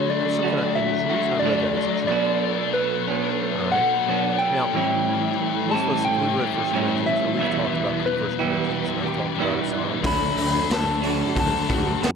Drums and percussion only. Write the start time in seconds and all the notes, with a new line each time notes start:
10.04 kick, open hi-hat
10.37 open hi-hat
10.70 snare, open hi-hat
11.03 open hi-hat
11.36 kick, open hi-hat
11.70 kick, open hi-hat
12.03 snare, open hi-hat